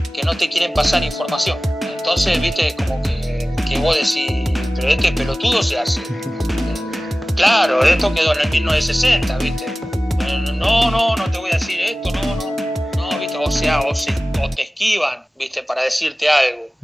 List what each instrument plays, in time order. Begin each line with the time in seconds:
Already playing: analog synth pad E4 B4 F#5
0.05 closed hi-hat
0.22 analog synth pad D4 A4 E5, kick, closed hi-hat
0.32 snare
0.40 closed hi-hat, tambourine
0.58 closed hi-hat
0.75 808-style bass D1, closed hi-hat, tambourine
0.80 closed hi-hat
0.84 808-style bass D1, snare
0.93 snare, closed hi-hat
1.11 closed hi-hat, tambourine
1.28 snare, closed hi-hat
1.46 kick, closed hi-hat
1.64 kick, closed hi-hat
1.81 snare, closed hi-hat, tambourine
1.99 closed hi-hat
2.17 808-style bass F#1, closed hi-hat
2.21 closed hi-hat
2.26 808-style bass D1, snare
2.34 snare, closed hi-hat, tambourine
2.52 closed hi-hat
2.61 kick
2.70 closed hi-hat
2.79 kick, snare
2.87 808-style bass F#1, closed hi-hat
3.05 808-style bass E1, analog synth pad E4 B4 F#5, kick, snare, closed hi-hat
3.23 closed hi-hat, tambourine
3.40 closed hi-hat
3.58 808-style bass A1, snare, closed hi-hat, tambourine
3.62 closed hi-hat
3.67 808-style bass E1
3.75 snare, closed hi-hat
3.93 closed hi-hat, tambourine
4.02 snare
4.11 closed hi-hat
4.28 808-style bass B1, kick, closed hi-hat
4.46 kick, closed hi-hat
4.55 snare
4.64 closed hi-hat, tambourine
4.81 closed hi-hat
4.99 808-style bass A1, snare, closed hi-hat
5.03 closed hi-hat
5.08 808-style bass E1
5.17 snare, closed hi-hat, tambourine
5.34 closed hi-hat
5.43 kick
5.52 snare, closed hi-hat
5.61 kick
5.70 closed hi-hat
5.87 analog synth pad A3, kick, closed hi-hat
5.97 snare
6.05 closed hi-hat, tambourine
6.23 closed hi-hat
6.40 808-style bass A1, closed hi-hat, tambourine
6.45 closed hi-hat
6.49 808-style bass A1, snare
6.58 snare, closed hi-hat
6.75 closed hi-hat, tambourine
6.93 snare, closed hi-hat
7.11 kick, closed hi-hat
7.29 kick, closed hi-hat
7.46 snare, closed hi-hat, tambourine
7.64 closed hi-hat
7.81 808-style bass C#2, closed hi-hat, tambourine
7.86 closed hi-hat
7.91 808-style bass A1, snare
7.99 snare, closed hi-hat, tambourine
8.17 closed hi-hat
8.26 kick
8.34 closed hi-hat
8.44 kick, snare
8.52 808-style bass C#2, closed hi-hat
8.69 808-style bass E1, analog synth pad F#5, kick, snare, closed hi-hat, crash
8.87 closed hi-hat, tambourine
9.05 closed hi-hat
9.22 808-style bass A1, snare, closed hi-hat, tambourine
9.27 closed hi-hat
9.31 808-style bass E1
9.40 snare, closed hi-hat
9.58 closed hi-hat, tambourine
9.67 snare
9.76 closed hi-hat
9.93 808-style bass B1, kick, closed hi-hat
10.11 kick, closed hi-hat
10.20 snare
10.29 closed hi-hat, tambourine
10.46 closed hi-hat
10.63 808-style bass A1, snare, closed hi-hat
10.69 closed hi-hat
10.73 808-style bass E1
10.82 snare, closed hi-hat, tambourine
10.99 closed hi-hat
11.08 kick
11.17 snare, closed hi-hat
11.26 kick
11.35 closed hi-hat
11.52 analog synth pad D4 A4 E5, kick, closed hi-hat
11.62 snare
11.70 closed hi-hat, tambourine
11.87 closed hi-hat
12.05 808-style bass D1, closed hi-hat, tambourine
12.10 closed hi-hat
12.14 808-style bass D1, snare
12.23 snare, closed hi-hat
12.40 closed hi-hat, tambourine
12.58 snare, closed hi-hat
12.75 kick, closed hi-hat
12.93 kick, closed hi-hat
13.11 snare, closed hi-hat, tambourine
13.29 closed hi-hat
13.46 808-style bass F#1, closed hi-hat
13.51 closed hi-hat
13.55 808-style bass D1, snare
13.64 snare, closed hi-hat, tambourine
13.81 closed hi-hat
13.91 kick
13.99 closed hi-hat
14.08 kick, snare
14.17 808-style bass F#1, closed hi-hat
14.34 808-style bass E1, analog synth pad E4 B4 F#5, kick, snare, closed hi-hat
14.52 closed hi-hat, tambourine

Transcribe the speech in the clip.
Que no te quieren pasar información. Entonces, ¿viste? Es como que, que vos decís, pero este pelotudo se hace. Eh, claro, esto quedó en el 1960, ¿viste? no, no, no te voy a decir esto, no, no, no, viste, o sea, o, se, o te esquivan, viste, para decirte algo.